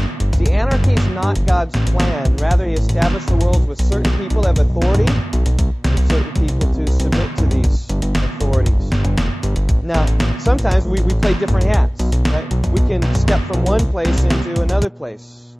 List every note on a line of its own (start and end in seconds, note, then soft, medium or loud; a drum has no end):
0.20 0.32 G1 medium
0.20 closed hi-hat medium
0.33 0.44 G1 medium
0.33 kick medium
0.33 closed hi-hat medium
0.33 mid tom medium
0.46 0.57 G1 loud
0.46 kick loud
0.46 closed hi-hat medium
0.59 0.70 G1 medium
0.71 0.83 G1 medium
0.71 snare medium
0.71 closed hi-hat medium
0.71 mid tom medium
0.84 0.96 G1 medium
0.84 closed hi-hat medium
0.84 mid tom medium
0.97 1.09 G1 loud
0.97 snare loud
0.97 closed hi-hat medium
1.23 1.34 G2 loud
1.23 closed hi-hat medium
1.35 1.47 G1 medium
1.35 closed hi-hat medium
1.48 1.60 A1 loud
1.48 kick loud
1.48 closed hi-hat loud
1.74 1.86 A1 medium
1.74 snare medium
1.74 closed hi-hat medium
1.87 1.98 A1 medium
1.87 closed hi-hat medium
2.00 2.11 A1 loud
2.00 snare loud
2.00 closed hi-hat loud
2.25 2.37 A1 medium
2.25 kick loud
2.25 closed hi-hat medium
2.38 2.50 A1 medium
2.38 closed hi-hat medium
2.51 2.62 A1 loud
2.51 kick loud
2.51 closed hi-hat medium
2.64 2.75 A1 medium
2.76 2.88 A1 loud
2.76 closed hi-hat medium
2.89 3.01 A1 medium
2.89 closed hi-hat medium
3.02 3.14 G1 loud
3.02 snare loud
3.02 closed hi-hat medium
3.28 3.39 A1 loud
3.28 closed hi-hat medium
3.28 mid tom medium
3.41 3.52 A1 medium
3.41 closed hi-hat medium
3.53 3.65 B1 loud
3.53 kick loud
3.53 closed hi-hat loud
3.79 3.91 B1 loud
3.79 closed hi-hat medium
3.92 4.03 B1 medium
3.92 closed hi-hat medium
4.05 4.16 B1 loud
4.05 snare loud
4.05 closed hi-hat medium
4.30 4.42 B1 medium
4.30 closed hi-hat medium
4.43 4.55 B1 medium
4.43 kick medium
4.43 closed hi-hat medium
4.43 mid tom medium
4.56 4.68 B1 loud
4.56 kick loud
4.56 closed hi-hat medium
4.69 4.80 B1 medium
4.82 4.93 B1 medium
4.82 snare medium
4.82 closed hi-hat medium
4.95 5.06 B1 medium
4.95 closed hi-hat medium
4.95 mid tom medium
5.07 5.19 A1 loud
5.07 snare loud
5.07 closed hi-hat loud
5.33 5.45 B1 loud
5.33 closed hi-hat medium
5.46 5.57 B1 medium
5.46 closed hi-hat medium
5.59 5.70 C2 loud
5.59 kick loud
5.59 closed hi-hat medium
5.84 5.96 C2 medium
5.84 snare medium
5.84 closed hi-hat medium
5.97 6.09 C2 medium
5.97 closed hi-hat medium
6.10 6.21 C2 loud
6.10 snare loud
6.10 closed hi-hat medium
6.36 6.47 C2 medium
6.36 kick loud
6.36 closed hi-hat medium
6.48 6.60 C2 medium
6.48 closed hi-hat medium
6.61 6.73 C2 loud
6.61 kick loud
6.61 closed hi-hat medium
6.74 6.86 C2 medium
6.87 6.98 C2 medium
6.87 closed hi-hat medium
7.00 7.11 C2 medium
7.00 closed hi-hat medium
7.12 7.24 G1 loud
7.12 snare loud
7.12 closed hi-hat medium
7.38 7.50 C2 loud
7.38 closed hi-hat medium
7.38 mid tom medium
7.51 7.62 C2 medium
7.51 closed hi-hat medium
7.64 7.75 G1 loud
7.64 kick loud
7.64 closed hi-hat medium
7.89 8.01 G1 loud
7.89 closed hi-hat medium
8.02 8.14 G1 medium
8.02 closed hi-hat medium
8.15 8.26 G1 loud
8.15 snare loud
8.15 closed hi-hat medium
8.40 8.52 G1 medium
8.40 closed hi-hat medium
8.53 8.65 G1 medium
8.53 kick medium
8.53 closed hi-hat medium
8.53 mid tom medium
8.66 8.78 G1 loud
8.66 kick loud
8.66 closed hi-hat medium
8.79 8.91 G1 medium
8.92 9.04 G1 medium
8.92 snare medium
8.92 closed hi-hat medium
9.05 9.16 G1 medium
9.05 closed hi-hat medium
9.05 mid tom medium
9.18 9.29 F1 loud
9.18 snare loud
9.18 closed hi-hat medium
9.43 9.55 G1 loud
9.43 closed hi-hat medium
9.56 9.68 G1 medium
9.56 closed hi-hat medium
9.69 9.80 A1 loud
9.69 kick loud
9.69 closed hi-hat medium
9.94 10.06 A1 medium
9.94 snare medium
9.94 closed hi-hat medium
10.07 10.19 A1 medium
10.07 closed hi-hat medium
10.20 10.32 A1 loud
10.20 snare loud
10.20 closed hi-hat medium
10.46 10.57 A1 loud
10.46 kick loud
10.46 closed hi-hat medium
10.59 10.70 A1 medium
10.59 closed hi-hat medium
10.71 10.83 A1 loud
10.71 kick loud
10.71 closed hi-hat medium
10.84 10.96 A1 medium
10.97 11.09 A1 loud
10.97 closed hi-hat medium
11.10 11.21 A1 medium
11.10 closed hi-hat medium
11.23 11.34 G1 loud
11.23 snare loud
11.23 closed hi-hat medium
11.48 11.60 A1 loud
11.48 closed hi-hat medium
11.48 mid tom medium
11.61 11.73 A1 medium
11.61 closed hi-hat medium
11.74 11.86 B1 loud
11.74 kick loud
11.74 closed hi-hat medium
11.99 12.11 B1 loud
11.99 closed hi-hat medium
12.12 12.24 B1 medium
12.12 closed hi-hat medium
12.25 12.37 B1 loud
12.25 snare loud
12.25 closed hi-hat medium
12.51 12.62 B1 medium
12.51 closed hi-hat medium
12.64 12.75 B1 medium
12.64 kick medium
12.64 closed hi-hat medium
12.64 mid tom medium
12.77 12.88 B1 loud
12.77 kick loud
12.77 closed hi-hat medium
12.89 13.01 B1 medium
13.02 13.14 B1 loud
13.02 snare medium
13.02 closed hi-hat medium
13.15 13.26 B1 medium
13.15 closed hi-hat medium
13.15 mid tom medium
13.28 13.39 A1 loud
13.28 snare loud
13.28 closed hi-hat medium
13.53 13.65 B1 loud
13.53 closed hi-hat medium
13.66 13.78 B1 medium
13.66 closed hi-hat medium
13.79 13.91 C2 loud
13.79 kick loud
13.79 closed hi-hat medium
14.05 14.16 C2 medium
14.05 snare medium
14.05 closed hi-hat medium
14.18 14.29 C2 medium
14.18 closed hi-hat medium
14.30 14.42 C2 loud
14.30 snare loud
14.30 closed hi-hat medium
14.56 14.68 C2 medium
14.56 kick loud
14.56 closed hi-hat medium
14.69 14.80 C2 medium
14.69 closed hi-hat medium
14.82 14.85 C2 loud
14.82 kick loud
14.82 closed hi-hat medium